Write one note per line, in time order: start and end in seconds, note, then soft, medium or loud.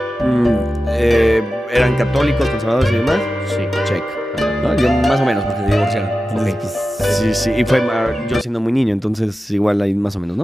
0.00 0.20 F4 medium
0.00 0.20 G4 medium
0.00 0.20 B4 medium
0.00 1.09 B4 medium
0.00 0.19 D5 medium
0.00 1.15 D5 medium
0.19 0.36 D2 medium
0.19 0.43 F4 soft
0.19 0.45 G4 soft
0.19 0.44 D5 soft
0.44 1.30 D2 medium
0.44 0.85 F4 medium
0.44 0.86 G4 medium
0.44 0.85 B4 medium
0.44 0.86 D5 medium
0.87 1.10 F4 soft
0.87 1.11 G4 medium
0.87 1.11 D5 medium
1.11 1.51 F4 medium
1.11 1.51 G4 medium
1.11 1.74 G4 medium
1.11 1.75 B4 medium
1.11 1.51 B4 medium
1.11 1.50 D5 medium
1.51 1.76 F4 soft
1.51 1.75 G4 soft
1.51 1.76 D5 medium
1.75 2.45 C2 medium
1.75 2.17 D#4 medium
1.75 2.17 G4 medium
1.75 2.17 A#4 medium
1.75 1.86 B4 medium
1.75 2.17 D5 medium
1.80 2.16 G4 medium
1.86 2.17 C5 medium
2.16 2.42 D5 medium
2.16 2.43 D5 soft
2.20 2.42 D#4 soft
2.20 2.43 A#4 soft
2.20 2.41 A#4 medium
2.41 2.83 D#4 medium
2.41 2.83 G4 medium
2.41 2.55 G4 medium
2.41 2.83 A#4 medium
2.41 2.52 C5 medium
2.41 2.82 D5 medium
2.81 2.98 G2 medium
2.81 3.08 A#4 soft
2.81 3.08 D5 medium
2.85 3.08 D#4 soft
2.85 3.07 A#4 medium
3.07 3.93 G2 medium
3.07 3.49 D#4 medium
3.07 3.48 G4 medium
3.07 3.71 G4 medium
3.07 3.49 A#4 medium
3.07 3.71 C5 medium
3.07 3.49 D5 medium
3.50 3.75 D#4 soft
3.50 3.75 A#4 medium
3.50 3.74 D5 medium
3.73 4.15 D#4 medium
3.73 4.14 G4 medium
3.73 4.36 G4 medium
3.73 4.15 A#4 medium
3.73 4.40 C5 medium
3.77 4.14 D5 medium
4.15 4.40 D#4 soft
4.15 4.40 A#4 soft
4.15 4.39 D5 medium
4.37 5.06 D2 medium
4.37 4.80 F4 medium
4.37 4.80 G#4 medium
4.37 4.80 C5 medium
4.37 4.79 D5 medium
4.41 4.78 G#4 medium
4.41 4.81 D5 medium
4.78 5.03 D5 medium
4.78 5.03 F5 loud
4.82 5.04 F4 soft
4.82 5.05 G#4 soft
4.82 5.06 D5 medium
5.04 5.45 F4 medium
5.04 5.46 G#4 medium
5.04 5.45 C5 medium
5.04 5.67 D5 medium
5.04 5.44 D5 medium
5.04 5.71 G5 loud
5.43 5.60 G#2 medium
5.43 5.71 G#4 soft
5.43 5.70 D5 medium
5.47 5.70 F4 soft
5.68 6.54 G#2 medium
5.68 6.11 F4 medium
5.68 6.10 C5 medium
5.68 6.72 F5 medium
5.72 6.11 G#4 medium
5.72 6.09 D5 medium
5.72 6.73 D5 medium
6.10 6.35 F4 soft
6.10 6.36 G#4 soft
6.10 6.36 D5 medium
6.36 6.76 F4 medium
6.36 6.75 G#4 medium
6.36 6.76 C5 medium
6.36 6.74 D5 medium
6.75 6.99 F4 soft
6.75 6.99 G#4 medium
6.75 7.00 D5 medium
6.99 7.69 G1 medium
6.99 7.41 F4 medium
6.99 7.40 G4 medium
6.99 7.40 B4 medium
6.99 7.39 D5 medium
7.03 7.64 B4 medium
7.03 7.68 D5 medium
7.40 7.66 F4 soft
7.40 7.67 G4 soft
7.40 7.66 D5 medium
7.66 8.07 F4 medium
7.66 8.06 G4 medium
7.66 8.06 B4 medium
7.66 8.29 B4 medium
7.66 8.06 D5 medium
7.66 8.19 D5 medium
8.06 8.22 D2 medium
8.06 8.32 F4 soft
8.06 8.32 G4 soft
8.06 8.32 D5 medium
8.19 8.33 C5 medium
8.31 8.41 D2 medium
8.31 8.41 F4 medium
8.31 8.41 G4 medium
8.31 8.41 B4 medium
8.31 8.41 D5 medium
8.31 8.41 F5 medium